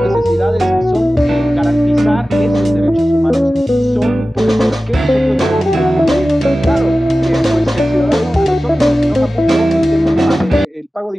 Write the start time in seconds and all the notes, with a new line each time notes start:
Already playing: A1 F#3 B3 C#4
0.05 G4
0.14 A#4
0.24 F#1, open hi-hat
0.60 E3 A#3 C#4 F#4, cross-stick, closed hi-hat
0.81 A#1
0.93 B1 E4, open hi-hat
1.17 D4, kick, ride
1.29 F#3 A3 D4
1.61 A#1, open hi-hat
1.97 G#3 C4 D4, cross-stick, closed hi-hat
2.30 A1 G3 B3 D4, open hi-hat
2.54 snare
2.65 closed hi-hat
2.88 E4
2.98 E2, open hi-hat
3.30 B3, cross-stick, closed hi-hat
3.35 C#4
3.55 E2, open hi-hat
3.67 A1 B3, open hi-hat
4.02 G3 B3 D4, closed hi-hat
4.35 A1, snare
4.39 A3
4.48 snare
4.60 snare
4.71 snare
4.93 D3 F#3 C4 E4, kick, crash
5.04 D2
5.09 C4
5.38 F#2 D3 F#3 C4 E4, snare, hi-hat pedal, ride
5.43 A4
5.61 ride
5.66 G4
5.72 E2 D3 F#3 C4 E4, ride
5.77 F#4
5.99 E4
6.07 D2, snare, hi-hat pedal, ride
6.11 D4
6.29 ride
6.40 C#2 G3 B3 E4, ride
6.45 C#4
6.63 E4, kick, ride
6.74 B1, hi-hat pedal
7.09 C2, ride
7.22 snare
7.33 snare
7.43 A1, snare, hi-hat pedal, ride
7.66 snare
7.77 B1 F#3 A3 D4, ride
8.11 E2 A4, snare, hi-hat pedal, ride
8.34 G4, kick, ride
8.45 D2 F#4, ride
8.69 E4
8.79 B1 D4, snare, hi-hat pedal, ride
9.02 ride
9.13 A1 C4, ride
9.38 E4
9.47 E2 G3 C4 E4, snare, hi-hat pedal, ride
9.71 ride
9.81 D2, ride
10.05 snare
10.15 F#2 D3 A3 C4 F#4, snare, hi-hat pedal
10.29 snare
10.38 F#2, mid tom
10.50 G2 E3 B3 D4, kick, crash